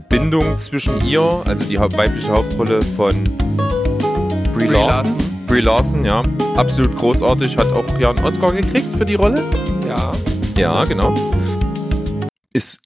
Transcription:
0.11 upright bass G#1, tine electric piano G#3 C#4 D#4, nylon-string guitar G#4 C#5 D#5, kick, snare
0.41 upright bass G#1, tine electric piano G#3 C#4 D#4, nylon-string guitar G#4 C#5 D#5, kick, snare
0.86 upright bass G#1, tine electric piano G#3 C#4 D#4, nylon-string guitar G#4 C#5 D#5, kick, snare
1.00 upright bass G#2, tine electric piano D#3 G#3 C#4 F4, analog synth pad F#3 G#3 C#4, clean electric guitar F4, kick, crash
1.30 upright bass G#2, hi-hat pedal, ride
1.46 tine electric piano D#3 G#3 C#4 G#4, clean electric guitar D#4, kick, snare
1.60 snare, hi-hat pedal, ride
1.77 upright bass F#2, clean electric guitar F4
1.90 nylon-string guitar D#4, hi-hat pedal, ride
2.06 tine electric piano D#3 G#3 C#4 D#4, nylon-string guitar F#4, kick, ride
2.21 nylon-string guitar G#4, hi-hat pedal, ride
2.36 clean electric guitar D#4, nylon-string guitar B4, muted upright bass stroke, kick, snare
2.51 upright bass G#2, hi-hat pedal, ride
2.66 clean electric guitar F#4, ride
2.81 upright bass F#2, snare, hi-hat pedal, ride
3.10 upright bass G#2, clean electric guitar D#4, snare, hi-hat pedal, ride
3.26 kick, ride
3.39 upright bass G#2, tine electric piano D#3 G#3 C#4 D#4, clean electric guitar F4, kick, hi-hat pedal, ride
3.59 nylon-string guitar C#5
3.70 upright bass G#2, nylon-string guitar B4, hi-hat pedal, ride
3.85 tine electric piano D#3 G#3 C#4 F#4, clean electric guitar D#4, kick, ride
4.00 nylon-string guitar G#4, snare, hi-hat pedal, ride
4.15 upright bass F#2, clean electric guitar F4
4.30 nylon-string guitar D#4, hi-hat pedal, ride
4.45 tine electric piano D#3 G#3 C#4 G#4, kick
4.60 nylon-string guitar D#4, hi-hat pedal, ride
4.75 clean electric guitar D#4, muted upright bass stroke, kick, snare
4.89 upright bass G#2, hi-hat pedal, ride
5.04 clean electric guitar F#4, snare, ride
5.19 upright bass F#2, snare, hi-hat pedal, ride
5.48 upright bass G#2, clean electric guitar D#4, snare, hi-hat pedal, ride
5.65 kick
5.77 upright bass C#2, analog synth pad E3 G#4 D#5, tine electric piano E3 G#3 C#4 D#4, clean electric guitar E4, kick, hi-hat pedal, ride
6.09 upright bass C#3, hi-hat pedal, ride
6.24 tine electric piano E3 G#3 C#4 D#4, clean electric guitar D#4, kick
6.39 nylon-string guitar G#4, snare, hi-hat pedal, ride
6.55 upright bass C2, clean electric guitar E4, nylon-string guitar B4
6.69 nylon-string guitar C#5, hi-hat pedal, ride
6.83 tine electric piano E3 G#3 C#4 D#4, kick, ride
6.99 hi-hat pedal, ride
7.14 clean electric guitar D#4, muted upright bass stroke, kick
7.28 upright bass C#3, hi-hat pedal, ride
7.44 clean electric guitar F#4, snare, ride
7.58 upright bass C2, nylon-string guitar B4, snare, hi-hat pedal, ride
7.75 nylon-string guitar F#4
7.88 upright bass C#3, clean electric guitar E4, nylon-string guitar F#4, hi-hat pedal, ride
8.03 kick, ride
8.15 upright bass F#2, tine electric piano D#3 G#3 C#4 F4, analog synth pad G#3 G#4 A#4 F5, nylon-string guitar F#4, clean electric guitar F5, kick, hi-hat pedal, ride
8.33 snare
8.47 upright bass F#3, hi-hat pedal, ride
8.62 tine electric piano D#3 G#3 C#4 F4, clean electric guitar D#4, kick, ride
8.77 snare, hi-hat pedal, ride
8.94 upright bass F2, clean electric guitar F4
9.07 hi-hat pedal, ride
9.22 tine electric piano D#3 G#3 C#4 F4, kick
9.36 nylon-string guitar A#4, hi-hat pedal, ride
9.52 clean electric guitar D#4, nylon-string guitar C5, muted upright bass stroke, kick
9.66 upright bass F#3, hi-hat pedal, ride
9.82 clean electric guitar F#4, ride
9.96 upright bass F2, snare, hi-hat pedal
10.12 upright bass F2, snare
10.26 upright bass F#2, clean electric guitar D#4, snare, hi-hat pedal
10.42 upright bass G#2, snare
10.56 upright bass G#2, tine electric piano D#3 G#3 C#4 F#4, analog synth pad F#3 G#3 C#4, clean electric guitar F4, kick, hi-hat pedal, ride
10.74 nylon-string guitar A#4
10.85 upright bass G#2, hi-hat pedal, ride
11.01 tine electric piano D#3 G#3 C#4 F#4, clean electric guitar D#4, nylon-string guitar G#4, kick
11.16 snare, hi-hat pedal, ride
11.32 upright bass F#2, clean electric guitar F4, nylon-string guitar A#4
11.46 nylon-string guitar G#4, hi-hat pedal, ride
11.61 tine electric piano D#3 G#3 C#4 G#4, kick, ride
11.75 hi-hat pedal, ride
11.91 clean electric guitar D#4, muted upright bass stroke, kick, snare
12.06 upright bass G#2, hi-hat pedal, ride
12.21 clean electric guitar F#4, ride

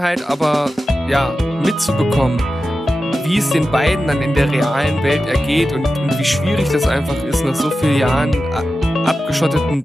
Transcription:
0.16 snare
0.29 snare
0.41 snare
0.53 snare
0.66 snare
0.78 snare
0.89 picked electric bass E2, clean electric guitar E3 E4 E5, kick, closed hi-hat
1.14 picked electric bass B1, clean electric guitar D#4 C#5, closed hi-hat
1.39 picked electric bass E3, clean electric guitar G#3 B4, kick, closed hi-hat
1.51 clean electric guitar C#5
1.64 clean electric guitar G#4 D#5, snare, closed hi-hat
1.76 clean electric guitar B4
1.88 picked electric bass G#2, clean electric guitar B2 C#5, closed hi-hat
2.01 clean electric guitar G#4
2.13 picked electric bass B1, clean electric guitar E4 C#5, closed hi-hat
2.38 picked electric bass E2, clean electric guitar E3 A3 C#4 E4 G#4 B4, kick, closed hi-hat
2.63 picked electric bass E2, clean electric guitar C#4 A4, closed hi-hat
2.88 picked electric bass E3, clean electric guitar A3 E5, kick, closed hi-hat
3.02 clean electric guitar C#5
3.12 clean electric guitar F#3 E5, snare, closed hi-hat
3.26 clean electric guitar D#5
3.36 picked electric bass C#3, clean electric guitar E3, closed hi-hat
3.51 clean electric guitar C#5
3.61 picked electric bass A1, clean electric guitar D#3 B4, closed hi-hat
3.75 clean electric guitar A4
3.86 picked electric bass D2, clean electric guitar D3 F#4 D5, kick, closed hi-hat
4.10 picked electric bass A1, clean electric guitar B3 C#5, closed hi-hat
4.23 clean electric guitar C#4
4.35 picked electric bass D3, clean electric guitar F#3 B4, kick, closed hi-hat
4.49 clean electric guitar C#5
4.60 clean electric guitar G#4 D5, snare, closed hi-hat
4.73 clean electric guitar B4
4.84 picked electric bass F#2, clean electric guitar A2 C#5, closed hi-hat
4.98 clean electric guitar A4
5.10 picked electric bass A1, clean electric guitar F#4 D5, closed hi-hat
5.35 picked electric bass D2, clean electric guitar D3 F#4 C#5, kick, closed hi-hat
5.58 picked electric bass A1, clean electric guitar C#4 A4, closed hi-hat
5.84 picked electric bass D3, clean electric guitar F#3 D5, kick, closed hi-hat
5.96 clean electric guitar C#5
6.09 clean electric guitar B2 E5, snare, closed hi-hat
6.21 clean electric guitar D5
6.33 picked electric bass F#2, clean electric guitar C#3, closed hi-hat
6.47 clean electric guitar C#5
6.57 picked electric bass D2, clean electric guitar D3 B4, closed hi-hat
6.70 clean electric guitar A4
6.82 picked electric bass E2, clean electric guitar E3 E4 E5, kick, closed hi-hat
7.08 picked electric bass B1, clean electric guitar D#4 C#5, closed hi-hat
7.33 picked electric bass E3, clean electric guitar G#3 B4, kick, closed hi-hat
7.45 clean electric guitar C#5
7.58 clean electric guitar G#4 D#5, snare, closed hi-hat
7.71 clean electric guitar B4
7.82 picked electric bass G#2, clean electric guitar B2 C#5, closed hi-hat
7.95 clean electric guitar G#4
8.06 picked electric bass B1, clean electric guitar E4 C#5, closed hi-hat
8.33 picked electric bass E2, clean electric guitar E3 E4 B4, kick, closed hi-hat
8.56 picked electric bass E2, clean electric guitar C#4 A4, closed hi-hat
8.82 picked electric bass E3, clean electric guitar A3 E5, kick, closed hi-hat
8.95 clean electric guitar C#5
9.06 clean electric guitar G#4 E5, snare, closed hi-hat
9.19 clean electric guitar D#5
9.30 picked electric bass C#3, clean electric guitar E3, closed hi-hat
9.43 clean electric guitar C#5
9.56 picked electric bass D#2, clean electric guitar E4 B4, closed hi-hat
9.69 clean electric guitar A4

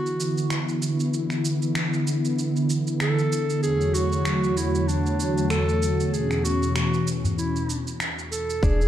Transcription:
Already playing: analog synth pad D3 E3 B3 E4, clarinet F#4
0.06 shaker
0.20 shaker
0.38 shaker
0.50 finger snap, shaker
0.69 shaker
0.82 shaker
1.00 shaker
1.14 shaker
1.30 finger snap, shaker
1.45 shaker
1.62 shaker
1.75 finger snap, shaker
1.94 shaker
2.07 shaker
2.25 shaker
2.39 shaker
2.56 shaker
2.70 shaker
2.87 shaker
3.00 clarinet A4, finger snap, shaker
3.19 shaker
3.33 shaker
3.50 shaker
3.63 analog synth pad E2 F#3 A3 F#4 C#5, clarinet G#4, shaker
3.81 shaker
3.94 clarinet F#4, shaker
4.12 shaker
4.25 finger snap, shaker
4.44 shaker
4.57 clarinet E4, shaker
4.75 shaker
4.88 clarinet D4, shaker
5.06 shaker
5.20 shaker
5.38 shaker
5.50 clarinet A4, finger snap, shaker
5.69 shaker
5.82 shaker
6.00 shaker
6.06 clarinet A4
6.13 analog synth pad B2 E3 C#4, clarinet G#4, shaker
6.31 finger snap, shaker
6.44 clarinet F#4, shaker
6.63 shaker
6.75 clarinet F#4, finger snap, shaker
6.94 shaker
7.07 shaker
7.24 udu, shaker
7.38 clarinet E4, shaker
7.56 shaker
7.70 shaker
7.87 shaker
8.00 finger snap, shaker
8.19 shaker
8.32 clarinet A4, shaker
8.50 shaker
8.63 sub bass E1, nylon-string guitar D4, clarinet G#4, kick, shaker
8.81 shaker

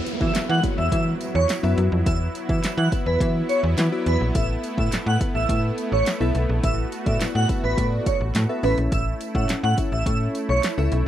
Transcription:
Already playing: supersaw synth F#3 B3 E4, downlifter
0.06 closed hi-hat, tambourine
0.20 fm bass E3, synth keys B3 E4 F#4 B4 E5, digital synth lead E5, kick
0.35 fm bass E3, snare, clap, closed hi-hat, tambourine
0.49 fm bass E3, digital synth lead F#5
0.63 synth keys B3 E4 F#4 B4 C#5, kick, closed hi-hat, tambourine
0.78 fm bass E2, digital synth lead E5
0.92 fm bass E3, synth keys B3 E4 F#4 B4 E5, digital synth lead E5, kick, closed hi-hat
1.21 closed hi-hat, tambourine
1.35 fm bass E2, digital synth lead C#5
1.49 snare, clap, closed hi-hat, tambourine
1.63 fm bass F#2, synth keys B3 E4 F#4 B4 E5
1.78 fm bass F#2, closed hi-hat
1.92 fm bass F2
2.06 fm bass E2, synth keys B3 E4 F#4 B4 E5, digital synth lead E5, kick, closed hi-hat, tambourine
2.35 closed hi-hat, tambourine
2.49 fm bass E3, synth keys B3 E4 F#4 B4 E5, digital synth lead E5, kick
2.63 fm bass E3, snare, clap, closed hi-hat, tambourine
2.77 fm bass E3, digital synth lead F#5
2.92 synth keys B3 E4 F#4 B4 E5, kick, closed hi-hat, tambourine
3.06 fm bass E2, digital synth lead B4
3.20 fm bass E3, synth keys B3 E4 F#4 B4 E5, kick, closed hi-hat, tambourine
3.49 digital synth lead C#5, closed hi-hat, tambourine
3.63 fm bass E2
3.77 fm bass E3, snare, clap, closed hi-hat, tambourine
3.92 synth keys B3 E4 F#4 B4 D5
4.06 fm bass E2, digital synth lead B4, closed hi-hat
4.21 fm bass A#1
4.35 fm bass A1, supersaw synth A3, synth keys B3 E4 A4 B4 E5, digital synth lead E5, kick, closed hi-hat, tambourine
4.63 closed hi-hat, tambourine
4.77 fm bass A2, synth keys B3 E4 A4 B4 E5, digital synth lead E5, kick
4.92 snare, clap, closed hi-hat, tambourine
5.06 fm bass A2, digital synth lead F#5
5.21 synth keys B3 E4 A4 B4 F#5, kick, closed hi-hat, tambourine
5.35 fm bass A1, digital synth lead E5
5.49 fm bass A2, synth keys B3 E4 A4 B4 E5, digital synth lead E5, kick, closed hi-hat, tambourine
5.78 closed hi-hat, tambourine
5.92 fm bass A1, digital synth lead C#5
6.06 snare, clap, closed hi-hat, tambourine
6.20 fm bass B1, synth keys B3 E4 A4 B4 E5
6.35 fm bass B1, closed hi-hat, tambourine
6.49 fm bass A#1
6.63 fm bass A1, synth keys B3 E4 A4 B4 E5, supersaw synth F#4, digital synth lead E5, kick, closed hi-hat, tambourine
6.92 closed hi-hat, tambourine
7.06 fm bass A2, synth keys B3 E4 A4 B4 D5, digital synth lead E5, kick, closed hi-hat
7.20 snare, clap, closed hi-hat, tambourine
7.35 fm bass A2, digital synth lead F#5
7.49 synth keys B3 E4 A4 B4 E5, kick, closed hi-hat, tambourine
7.64 fm bass A1, digital synth lead B4
7.77 fm bass A2, synth keys B3 E4 A4 B4 D5, kick, closed hi-hat, tambourine
8.06 digital synth lead C#5, kick, closed hi-hat, tambourine
8.21 fm bass A1
8.35 fm bass A2, snare, clap, closed hi-hat, tambourine
8.49 synth keys B3 E4 A4 B4 E5
8.63 fm bass A1, supersaw synth A3 E4, synth keys C#4 E4 A4 C#5 E5, digital synth lead B4, open hi-hat, tambourine
8.78 fm bass A#1, closed hi-hat
8.92 fm bass A1, digital synth lead E5, kick, closed hi-hat, tambourine
9.21 closed hi-hat, tambourine
9.34 fm bass A2, synth keys C#4 E4 A4 C#5 F#5, digital synth lead E5, kick
9.49 fm bass A2, snare, clap, closed hi-hat, tambourine
9.63 fm bass A2, digital synth lead F#5
9.78 synth keys C#4 E4 A4 C#5 E5, kick, closed hi-hat, tambourine
9.91 fm bass A1, digital synth lead E5
10.06 fm bass A2, synth keys C#4 E4 A4 C#5 E5, digital synth lead E5, kick, closed hi-hat
10.35 closed hi-hat, tambourine
10.49 fm bass B1, digital synth lead C#5
10.63 snare, clap, closed hi-hat, tambourine
10.78 fm bass C#2, synth keys C#4 E4 A4 C#5 E5
10.92 fm bass B1, closed hi-hat, tambourine

